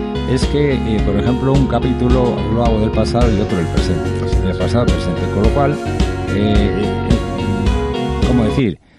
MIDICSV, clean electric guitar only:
0, 0, Header, 1, 2, 480
1, 0, Start_track
1, 0, Key_signature, 6, "major"
1, 0, Tempo, 556586
1, 851, Time_signature, 4, 2, 24, 8
1, 7412, End_track
2, 0, Start_track
2, 0, Title_t, "Clean electric guitar"
2, 0, Program_c, 0, 27
2, 0, Note_on_c, 0, 65, 54
2, 0, Note_on_c, 0, 68, 72
2, 126, Note_off_c, 0, 68, 0
2, 130, Note_on_c, 0, 71, 72
2, 133, Note_off_c, 0, 65, 0
2, 136, Note_on_c, 0, 68, 56
2, 366, Note_off_c, 0, 71, 0
2, 370, Note_on_c, 0, 70, 86
2, 373, Note_off_c, 0, 68, 0
2, 376, Note_on_c, 0, 65, 65
2, 608, Note_off_c, 0, 65, 0
2, 608, Note_off_c, 0, 70, 0
2, 611, Note_on_c, 0, 68, 78
2, 619, Note_on_c, 0, 65, 58
2, 836, Note_off_c, 0, 65, 0
2, 846, Note_on_c, 0, 65, 96
2, 851, Note_off_c, 0, 68, 0
2, 852, Note_on_c, 0, 61, 66
2, 1089, Note_off_c, 0, 65, 0
2, 1091, Note_on_c, 0, 70, 85
2, 1092, Note_off_c, 0, 61, 0
2, 1098, Note_on_c, 0, 66, 63
2, 1543, Note_off_c, 0, 70, 0
2, 1547, Note_off_c, 0, 66, 0
2, 1570, Note_on_c, 0, 68, 68
2, 1575, Note_on_c, 0, 65, 54
2, 1803, Note_off_c, 0, 68, 0
2, 1809, Note_off_c, 0, 65, 0
2, 1813, Note_on_c, 0, 68, 81
2, 1820, Note_on_c, 0, 65, 56
2, 2046, Note_off_c, 0, 68, 0
2, 2050, Note_on_c, 0, 71, 83
2, 2053, Note_off_c, 0, 65, 0
2, 2057, Note_on_c, 0, 68, 64
2, 2287, Note_off_c, 0, 71, 0
2, 2291, Note_on_c, 0, 70, 85
2, 2295, Note_off_c, 0, 68, 0
2, 2299, Note_on_c, 0, 65, 58
2, 2531, Note_off_c, 0, 65, 0
2, 2532, Note_off_c, 0, 70, 0
2, 2534, Note_on_c, 0, 68, 74
2, 2542, Note_on_c, 0, 65, 51
2, 2769, Note_off_c, 0, 68, 0
2, 2772, Note_on_c, 0, 70, 87
2, 2775, Note_off_c, 0, 65, 0
2, 2778, Note_on_c, 0, 66, 86
2, 3010, Note_off_c, 0, 70, 0
2, 3013, Note_on_c, 0, 68, 91
2, 3015, Note_off_c, 0, 66, 0
2, 3020, Note_on_c, 0, 65, 70
2, 3253, Note_off_c, 0, 65, 0
2, 3253, Note_off_c, 0, 68, 0
2, 3256, Note_on_c, 0, 66, 93
2, 3264, Note_on_c, 0, 61, 66
2, 3488, Note_off_c, 0, 66, 0
2, 3493, Note_on_c, 0, 70, 77
2, 3498, Note_off_c, 0, 61, 0
2, 3498, Note_on_c, 0, 66, 55
2, 3943, Note_off_c, 0, 70, 0
2, 3946, Note_off_c, 0, 66, 0
2, 3971, Note_on_c, 0, 70, 89
2, 3978, Note_on_c, 0, 66, 71
2, 4207, Note_off_c, 0, 70, 0
2, 4209, Note_on_c, 0, 73, 97
2, 4214, Note_off_c, 0, 66, 0
2, 4217, Note_on_c, 0, 70, 79
2, 4442, Note_off_c, 0, 70, 0
2, 4450, Note_off_c, 0, 73, 0
2, 4453, Note_on_c, 0, 70, 78
2, 4458, Note_on_c, 0, 66, 63
2, 4689, Note_off_c, 0, 70, 0
2, 4692, Note_on_c, 0, 68, 91
2, 4694, Note_off_c, 0, 66, 0
2, 4698, Note_on_c, 0, 65, 84
2, 5030, Note_off_c, 0, 68, 0
2, 5033, Note_off_c, 0, 65, 0
2, 5050, Note_on_c, 0, 66, 76
2, 5058, Note_on_c, 0, 63, 59
2, 5161, Note_off_c, 0, 66, 0
2, 5171, Note_on_c, 0, 66, 96
2, 5173, Note_off_c, 0, 63, 0
2, 5177, Note_on_c, 0, 61, 60
2, 5408, Note_off_c, 0, 61, 0
2, 5408, Note_off_c, 0, 66, 0
2, 5412, Note_on_c, 0, 65, 85
2, 5419, Note_on_c, 0, 61, 71
2, 5646, Note_off_c, 0, 61, 0
2, 5646, Note_off_c, 0, 65, 0
2, 5650, Note_on_c, 0, 66, 87
2, 5656, Note_on_c, 0, 61, 67
2, 5885, Note_off_c, 0, 66, 0
2, 5888, Note_on_c, 0, 70, 82
2, 5893, Note_off_c, 0, 61, 0
2, 5895, Note_on_c, 0, 66, 67
2, 6123, Note_off_c, 0, 70, 0
2, 6126, Note_on_c, 0, 73, 90
2, 6130, Note_off_c, 0, 66, 0
2, 6134, Note_on_c, 0, 70, 78
2, 6358, Note_off_c, 0, 70, 0
2, 6364, Note_off_c, 0, 73, 0
2, 6368, Note_on_c, 0, 70, 86
2, 6374, Note_on_c, 0, 66, 67
2, 6605, Note_off_c, 0, 70, 0
2, 6608, Note_on_c, 0, 71, 94
2, 6611, Note_off_c, 0, 66, 0
2, 6615, Note_on_c, 0, 68, 78
2, 6843, Note_off_c, 0, 71, 0
2, 6847, Note_on_c, 0, 70, 90
2, 6851, Note_off_c, 0, 68, 0
2, 6855, Note_on_c, 0, 66, 71
2, 7083, Note_off_c, 0, 66, 0
2, 7086, Note_on_c, 0, 68, 83
2, 7087, Note_off_c, 0, 70, 0
2, 7094, Note_on_c, 0, 61, 64
2, 7323, Note_off_c, 0, 68, 0
2, 7325, Note_on_c, 0, 71, 74
2, 7331, Note_off_c, 0, 61, 0
2, 7333, Note_on_c, 0, 68, 62
2, 7412, Note_off_c, 0, 68, 0
2, 7412, Note_off_c, 0, 71, 0
2, 7412, End_track
0, 0, End_of_file